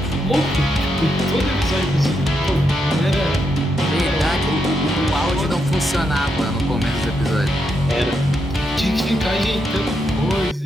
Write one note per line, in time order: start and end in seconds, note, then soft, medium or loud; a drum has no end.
0.00 0.10 F#1 medium
0.12 0.32 F#1 medium
0.12 0.29 F#2 medium
0.12 0.30 C#3 medium
0.12 ride medium
0.32 0.53 F#1 loud
0.32 0.54 F#2 medium
0.32 0.53 C#3 loud
0.32 0.54 F#3 loud
0.32 snare loud
0.32 ride loud
0.54 0.75 C#2 medium
0.54 0.74 C#3 loud
0.54 0.76 G#3 medium
0.54 0.76 C#4 loud
0.54 kick loud
0.54 ride medium
0.75 1.37 F#1 loud
0.75 1.39 F#2 loud
0.75 1.39 C#3 loud
0.75 1.40 F#3 loud
0.75 kick loud
0.75 ride loud
0.98 ride medium
1.19 snare loud
1.19 ride loud
1.40 1.61 G1 loud
1.40 1.61 G2 loud
1.40 1.61 D3 loud
1.40 1.62 G3 loud
1.40 kick loud
1.40 ride medium
1.61 1.82 F#1 medium
1.61 1.81 F#2 loud
1.61 1.82 C#3 loud
1.61 1.83 F#3 loud
1.61 kick loud
1.61 crash loud
1.83 2.04 F#1 medium
1.83 2.01 F#2 medium
1.83 2.01 C#3 medium
1.83 ride medium
2.05 2.26 F#1 medium
2.05 2.22 F#2 medium
2.05 2.23 C#3 medium
2.05 snare loud
2.05 ride medium
2.26 2.47 E2 medium
2.26 2.48 E3 medium
2.26 2.48 B3 loud
2.26 2.48 E4 loud
2.26 kick loud
2.26 ride medium
2.48 2.69 F#1 medium
2.48 2.66 F#2 medium
2.48 2.66 C#3 medium
2.48 kick medium
2.48 ride medium
2.69 2.90 D2 medium
2.69 2.90 D3 medium
2.69 2.91 A3 loud
2.69 2.91 D4 loud
2.69 ride medium
2.90 3.12 F#1 medium
2.90 3.08 F#2 medium
2.90 3.09 C#3 medium
2.90 snare loud
2.90 ride loud
3.12 3.33 E2 medium
3.12 3.34 E3 loud
3.12 3.34 B3 loud
3.12 3.35 E4 loud
3.12 kick loud
3.12 ride medium
3.34 3.55 F#1 medium
3.34 3.52 F#2 medium
3.34 3.52 C#3 medium
3.34 kick medium
3.34 ride loud
3.56 3.77 F#1 medium
3.56 3.74 F#2 medium
3.56 3.74 C#3 medium
3.56 ride medium
3.78 3.98 F#1 medium
3.78 4.00 F#2 medium
3.78 3.99 C#3 medium
3.78 4.00 F#3 medium
3.78 snare loud
3.78 ride medium
4.00 4.20 C#2 medium
4.00 4.21 C#3 medium
4.00 4.21 G#3 medium
4.00 4.22 C#4 loud
4.00 kick loud
4.00 ride medium
4.21 4.83 F#1 loud
4.21 4.87 F#2 medium
4.21 4.87 C#3 loud
4.21 4.87 F#3 loud
4.21 kick loud
4.21 ride loud
4.42 ride medium
4.64 snare loud
4.64 ride loud
4.87 5.07 G1 medium
4.87 5.08 G2 loud
4.87 5.08 D3 loud
4.87 5.09 G3 loud
4.87 snare medium
4.97 floor tom medium
5.07 5.29 F#1 medium
5.07 5.29 F#2 medium
5.07 5.29 C#3 medium
5.07 5.30 F#3 loud
5.07 kick loud
5.07 crash loud
5.29 5.50 F#1 medium
5.29 5.50 F#2 medium
5.29 5.50 C#3 medium
5.29 kick medium
5.51 5.72 F#1 medium
5.51 5.71 F#2 medium
5.51 5.71 C#3 medium
5.51 snare loud
5.51 open hi-hat soft
5.73 5.94 C#2 medium
5.73 5.93 F#2 medium
5.73 5.94 C#3 medium
5.73 5.94 F#3 medium
5.73 kick medium
5.95 6.16 C#2 loud
5.95 6.14 F#2 medium
5.95 6.15 C#3 medium
5.95 kick medium
5.95 open hi-hat soft
6.15 6.38 C#2 medium
6.15 6.36 F#2 medium
6.15 6.37 C#3 medium
6.15 6.37 F#3 loud
6.15 kick medium
6.27 kick medium
6.38 6.59 F#1 medium
6.38 6.58 F#2 medium
6.38 6.58 C#3 medium
6.38 snare loud
6.38 open hi-hat medium
6.60 6.81 C#2 medium
6.60 6.80 F#2 medium
6.60 6.80 C#3 medium
6.60 kick medium
6.81 7.03 F#1 medium
6.81 7.02 F#2 medium
6.81 7.03 C#3 loud
6.81 7.03 F#3 loud
6.81 kick loud
6.81 open hi-hat medium
7.03 7.24 C#2 medium
7.03 7.23 F#2 medium
7.03 7.24 C#3 medium
7.03 kick medium
7.25 7.47 F#1 medium
7.25 7.45 F#2 medium
7.25 7.46 C#3 medium
7.25 snare loud
7.25 open hi-hat medium
7.46 7.67 F#2 medium
7.46 7.68 F#2 medium
7.46 7.68 C#3 medium
7.46 7.68 F#3 medium
7.46 kick medium
7.69 7.90 F#1 medium
7.69 7.88 F#2 medium
7.69 7.89 C#3 medium
7.69 kick medium
7.69 open hi-hat medium
7.90 8.12 E2 medium
7.90 8.11 F#2 loud
7.90 8.11 C#3 loud
7.90 8.11 F#3 loud
7.90 kick medium
8.02 kick medium
8.12 8.33 F#1 medium
8.12 8.32 F#2 medium
8.12 8.32 C#3 medium
8.12 snare loud
8.12 open hi-hat medium
8.33 8.55 C#2 medium
8.33 8.53 F#2 medium
8.33 8.54 C#3 medium
8.33 kick medium
8.54 8.77 D2 medium
8.54 8.75 D3 loud
8.54 8.76 A3 medium
8.54 8.76 D4 loud
8.54 kick loud
8.54 open hi-hat medium
8.76 8.99 D2 medium
8.76 8.97 D3 medium
8.76 8.97 A3 medium
8.76 kick medium
8.99 9.21 D2 medium
8.99 9.19 D3 medium
8.99 9.19 A3 medium
8.99 snare loud
8.99 open hi-hat medium
9.20 9.42 A2 medium
9.20 9.42 D3 medium
9.20 9.42 A3 medium
9.20 9.42 D4 loud
9.20 kick medium
9.43 9.64 A2 medium
9.43 9.63 D3 medium
9.43 9.63 A3 medium
9.43 kick loud
9.43 open hi-hat soft
9.65 9.86 A1 medium
9.65 9.86 D3 medium
9.65 9.86 A3 loud
9.65 9.86 D4 loud
9.65 kick medium
9.76 kick medium
9.87 10.08 D2 medium
9.87 10.07 D3 medium
9.87 10.07 A3 medium
9.87 snare loud
9.87 open hi-hat medium
10.09 10.30 A2 medium
10.09 10.29 D3 medium
10.09 10.29 A3 medium
10.09 kick medium
10.30 10.51 D2 medium
10.30 10.51 D3 loud
10.30 10.51 A3 medium
10.30 10.51 D4 medium
10.30 kick loud
10.30 open hi-hat medium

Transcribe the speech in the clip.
louco. Tipo, todo episódio que eu consegui, todo. Não era. Não era Verdade, um, o, o, o era áudio outro. não funcionava no começo dos episódios. Era. tinha que ficar ajeitando coisa.